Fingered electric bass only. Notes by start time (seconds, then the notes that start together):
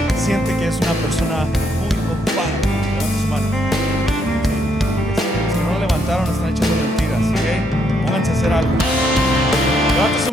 0.10 A1
0.81 A1
1.36 E1
1.91 A1
2.45 D2
2.63 G1
3.72 G1
4.26 D2
4.81 G1
5.34 A1
5.90 D1
6.61 D1
6.99 A1
7.70 A1
8.25 E1
8.81 D1
9.17 C2
9.52 C2
9.69 D2